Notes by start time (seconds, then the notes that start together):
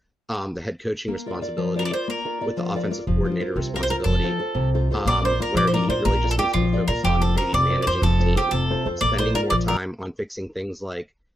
1.08 A#3
1.26 F4 A#4 D5
1.41 F4 A#4 D5
1.58 F3
1.76 F4 A#4 D5
1.85 D5
1.90 F4 A#4 C5 D5
2.08 A#3 A#4
2.25 F4 A#4 D5
2.41 F4 A#4 D5
2.57 F3
2.75 F4 A#4 D5
2.90 F4 A#4 D5
3.07 F1 F3
3.25 F4 A#4 C5
3.40 F4 A#4 C5
3.56 C2 C3
3.74 F4 A#4 C5
3.83 C5
3.90 F4 A#4 C5
4.04 F1 F3 A4
4.24 F4 A4 C5
4.39 F4 A4 C5
4.55 C2 C3
4.74 F4 A4 C5
4.91 F4 A4 C5
5.05 A#1 A#3 D5
5.24 F4 A#4 C5 D5
5.40 F4 A#4 D5
5.55 A#1 F3 D5
5.67 C5
5.73 F4 A#4 D5
5.88 A#2 F4 A#4 C5 D5
6.05 A#1 A#3 A#4
6.24 F4 A#4 D5
6.31 A4
6.38 F4 G4 A#4 D5
6.54 A#1 F3 F4
6.73 F4 A#4 D5
6.88 A#2 F4 A#4 D5
7.03 F1 F3 G4
7.20 F4 A4 A#4 C5
7.35 F4 A#4 C5
7.52 F1 C3 D5
7.70 F4 A#4 C5
7.82 F4 D5
7.87 F2 A#4 C5
8.02 F1 F3 A4
8.19 F4 A4 C5
8.36 F4 G4 A4 C5
8.51 F1 C3 A4
8.70 F4 A4 C5
8.85 F2 F4 A4 C5
9.01 A#1 A#3 D5
9.18 F4 A#4 C5 D5
9.34 F4 A#4 D5
9.50 A#1 F3 D5
9.68 F4 A#4 D5